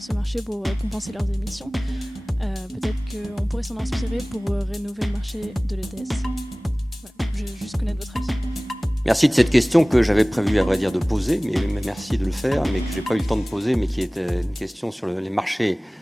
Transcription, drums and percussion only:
0.10 kick, closed hi-hat
0.25 closed hi-hat
0.38 open hi-hat
0.52 closed hi-hat
0.65 kick, snare, closed hi-hat
0.79 closed hi-hat
0.92 open hi-hat
1.06 closed hi-hat, low conga
1.20 kick, closed hi-hat
1.34 closed hi-hat
1.47 open hi-hat, low conga
1.61 closed hi-hat, high conga
1.74 kick, snare, closed hi-hat
1.88 closed hi-hat, high conga
2.01 open hi-hat
2.15 closed hi-hat, low conga
2.29 kick, closed hi-hat
2.43 closed hi-hat
2.56 open hi-hat
2.70 closed hi-hat, high conga
2.83 kick, snare, closed hi-hat
2.97 closed hi-hat
3.10 open hi-hat
3.24 closed hi-hat, low conga
3.38 kick, closed hi-hat
3.52 closed hi-hat, low conga
3.65 open hi-hat
3.79 kick, snare, closed hi-hat, high conga
3.92 kick, snare, closed hi-hat
4.06 closed hi-hat, high conga
4.19 open hi-hat, low conga
4.34 closed hi-hat
4.47 kick, closed hi-hat, shaker
4.61 closed hi-hat
4.74 open hi-hat, shaker
4.88 closed hi-hat, shaker
5.01 kick, snare, closed hi-hat, shaker
5.15 closed hi-hat
5.28 open hi-hat, shaker
5.42 closed hi-hat, low conga, shaker
5.56 kick, closed hi-hat, shaker
5.70 closed hi-hat
5.83 open hi-hat, low conga, shaker
5.97 closed hi-hat, high conga, shaker
6.10 kick, snare, closed hi-hat, shaker
6.24 closed hi-hat, high conga, high woodblock
6.37 open hi-hat, shaker
6.51 closed hi-hat, low conga, shaker
6.65 kick, closed hi-hat, shaker
6.79 closed hi-hat
6.92 open hi-hat, shaker
7.06 closed hi-hat, shaker
7.19 kick, snare, closed hi-hat, shaker
7.34 closed hi-hat
7.47 open hi-hat, shaker
7.61 closed hi-hat, low conga, shaker
7.74 kick, closed hi-hat, shaker
7.88 closed hi-hat, low conga
8.01 open hi-hat, shaker
8.15 kick, snare, closed hi-hat, high conga, high woodblock, shaker
8.29 kick, snare, closed hi-hat, shaker
8.43 closed hi-hat, high conga
8.56 open hi-hat, low conga, shaker
8.70 closed hi-hat, high woodblock, shaker
8.83 kick, closed hi-hat, shaker
8.97 closed hi-hat
9.10 open hi-hat, shaker
9.24 closed hi-hat, shaker
9.37 kick, snare, closed hi-hat, shaker
9.52 closed hi-hat
9.65 open hi-hat, shaker
9.79 closed hi-hat, low conga, shaker
9.92 kick, closed hi-hat, shaker
10.06 closed hi-hat
10.19 open hi-hat, low conga, shaker
10.33 closed hi-hat, high conga, shaker
10.47 kick, snare, closed hi-hat, shaker
10.61 closed hi-hat, high conga, high woodblock
10.74 open hi-hat, shaker
10.88 closed hi-hat, low conga, shaker
11.01 kick, closed hi-hat, shaker
11.16 closed hi-hat
11.29 open hi-hat, shaker
11.43 closed hi-hat, high conga, shaker
11.56 kick, snare, closed hi-hat, shaker
11.70 closed hi-hat
11.83 open hi-hat, shaker
11.97 closed hi-hat, low conga, shaker
12.10 kick, closed hi-hat, shaker
12.24 closed hi-hat, low conga
12.37 open hi-hat, shaker
12.52 kick, snare, closed hi-hat, high conga, high woodblock, shaker
12.65 kick, snare, closed hi-hat, shaker
12.79 closed hi-hat, high conga
12.92 open hi-hat, low conga, shaker
13.06 closed hi-hat, high woodblock, shaker
13.19 kick, closed hi-hat, crash, shaker
13.34 closed hi-hat, shaker
13.46 closed hi-hat, shaker
13.61 closed hi-hat, shaker
13.74 kick, closed hi-hat, shaker
13.88 closed hi-hat, shaker
14.01 closed hi-hat, shaker
14.15 closed hi-hat, shaker
14.28 kick, closed hi-hat, shaker
14.43 closed hi-hat, shaker
14.56 closed hi-hat, shaker
14.70 closed hi-hat, shaker

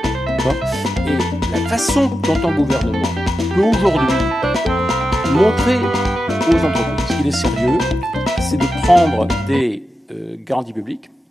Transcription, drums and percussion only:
0.04 kick, snare, low agogo
0.39 snare, low agogo
0.50 kick, snare
0.73 snare
0.85 snare, low agogo
0.97 kick
1.20 snare, low agogo
1.42 kick, snare, low agogo
1.55 snare
1.88 kick, snare, low agogo
2.01 snare
2.24 snare, low agogo
2.35 kick, snare
2.70 snare, low agogo
2.81 kick
3.04 snare, low agogo
3.26 kick, snare, low agogo
3.39 snare
3.72 kick, snare, low agogo
3.85 snare
4.09 snare, low agogo
4.20 kick, snare
4.55 snare, low agogo
4.66 kick
4.89 snare, low agogo
5.12 kick, snare, low agogo
5.24 snare
5.59 kick, snare, low agogo
5.94 snare, low agogo
6.05 kick, snare
6.29 snare
6.41 snare, low agogo
6.52 kick
6.75 snare, low agogo
6.98 kick, snare, low agogo
7.10 snare
7.45 kick, snare, low agogo
7.57 snare
7.80 snare, low agogo
7.91 kick
8.26 snare, low agogo
8.38 kick
8.61 snare, low agogo
8.83 kick, snare, low agogo
8.96 snare
9.30 kick, snare, low agogo

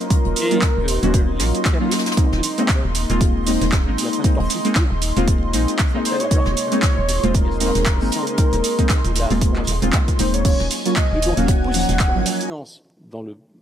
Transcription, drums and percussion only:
0.10 kick, closed hi-hat, shaker
0.25 closed hi-hat
0.36 closed hi-hat, open hi-hat, shaker
0.51 closed hi-hat, shaker
0.62 kick, snare, clap, closed hi-hat, shaker
0.88 closed hi-hat, open hi-hat, shaker
1.03 closed hi-hat, shaker
1.14 kick, closed hi-hat, shaker
1.40 snare, closed hi-hat, open hi-hat, shaker
1.54 closed hi-hat, shaker
1.65 kick, snare, clap, closed hi-hat, shaker
1.91 snare, closed hi-hat, open hi-hat, shaker
1.99 snare, closed hi-hat
2.06 snare, closed hi-hat, shaker
2.12 snare, closed hi-hat
2.17 kick, closed hi-hat, shaker
2.33 snare
2.43 closed hi-hat, open hi-hat, shaker
2.58 closed hi-hat, shaker
2.68 kick, snare, clap, closed hi-hat, shaker
2.95 closed hi-hat, open hi-hat, shaker
3.10 closed hi-hat, shaker
3.21 kick, closed hi-hat, shaker
3.47 open hi-hat, shaker
3.61 snare, closed hi-hat, shaker
3.72 kick, snare, clap, closed hi-hat, shaker
3.98 closed hi-hat, open hi-hat, shaker
4.13 closed hi-hat, shaker
4.24 kick, closed hi-hat, shaker
4.40 closed hi-hat
4.50 closed hi-hat, open hi-hat, shaker
4.65 closed hi-hat, shaker
4.75 kick, snare, clap, closed hi-hat, shaker
5.02 closed hi-hat, open hi-hat, shaker
5.17 closed hi-hat, shaker
5.28 kick, closed hi-hat, shaker
5.53 snare, closed hi-hat, open hi-hat, shaker
5.68 closed hi-hat, shaker
5.79 kick, snare, clap, closed hi-hat, shaker
6.05 closed hi-hat, open hi-hat, shaker
6.20 closed hi-hat, shaker
6.31 kick, closed hi-hat, shaker
6.45 snare
6.57 closed hi-hat, open hi-hat, shaker
6.72 closed hi-hat, shaker
6.82 kick, snare, clap, closed hi-hat, shaker
7.08 closed hi-hat, open hi-hat, shaker
7.24 closed hi-hat, shaker
7.34 kick, closed hi-hat, shaker
7.60 open hi-hat, shaker
7.75 snare, closed hi-hat, shaker
7.86 kick, snare, clap, closed hi-hat, shaker
8.11 closed hi-hat, open hi-hat, shaker
8.27 closed hi-hat, shaker
8.37 kick, closed hi-hat, shaker
8.53 closed hi-hat, shaker
8.64 closed hi-hat, open hi-hat, shaker
8.79 kick, closed hi-hat, shaker
8.89 kick, snare, clap, closed hi-hat, shaker
9.05 closed hi-hat, shaker
9.16 closed hi-hat, open hi-hat, shaker
9.30 open hi-hat, shaker
9.41 kick, closed hi-hat, shaker
9.56 clap
9.67 snare, closed hi-hat, open hi-hat, shaker
9.82 closed hi-hat, shaker
9.93 kick, snare, clap, closed hi-hat, shaker
10.08 kick, closed hi-hat, shaker
10.19 closed hi-hat, open hi-hat, shaker
10.34 closed hi-hat, shaker
10.45 kick, closed hi-hat, crash, shaker
10.60 snare
10.71 closed hi-hat, open hi-hat, ride, shaker
10.85 closed hi-hat, shaker
10.96 kick, snare, clap, closed hi-hat, shaker
11.22 closed hi-hat, open hi-hat, ride, shaker
11.37 closed hi-hat, shaker
11.48 kick, closed hi-hat, shaker
11.74 open hi-hat, ride, shaker
11.89 snare, closed hi-hat, shaker
11.99 kick, snare, clap, closed hi-hat, shaker
12.25 closed hi-hat, open hi-hat, ride, shaker
12.41 closed hi-hat, shaker

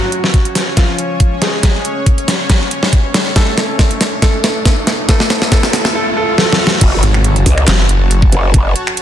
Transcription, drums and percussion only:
0.12 closed hi-hat
0.24 snare
0.34 kick, closed hi-hat
0.45 closed hi-hat
0.55 snare, open hi-hat
0.77 kick, snare, closed hi-hat
0.99 closed hi-hat
1.20 kick, closed hi-hat
1.42 snare, closed hi-hat
1.63 kick, snare, closed hi-hat
1.85 closed hi-hat
2.06 kick, closed hi-hat
2.18 closed hi-hat
2.28 snare, open hi-hat
2.50 kick, snare, closed hi-hat
2.71 closed hi-hat
2.83 snare
2.93 kick, closed hi-hat
3.14 snare, closed hi-hat
3.36 kick, snare, closed hi-hat
3.58 snare, closed hi-hat
3.79 kick, snare, closed hi-hat
3.91 closed hi-hat
4.01 snare, open hi-hat
4.22 kick, snare, closed hi-hat
4.44 snare, closed hi-hat
4.65 kick, snare, closed hi-hat
4.87 snare, closed hi-hat
5.09 kick, snare, closed hi-hat
5.20 snare
5.30 snare, closed hi-hat
5.42 snare
5.52 kick, snare, closed hi-hat
5.63 snare, closed hi-hat
5.73 snare, open hi-hat
5.85 snare
6.38 snare
6.53 snare
6.67 snare
6.81 kick, closed hi-hat, crash
7.03 closed hi-hat
7.14 finger snap
7.24 closed hi-hat
7.36 closed hi-hat
7.46 kick, open hi-hat
7.58 finger snap
7.68 snare, clap, closed hi-hat
7.89 closed hi-hat
8.11 closed hi-hat
8.22 kick
8.32 closed hi-hat
8.54 kick, closed hi-hat
8.76 closed hi-hat
8.87 finger snap
8.97 closed hi-hat

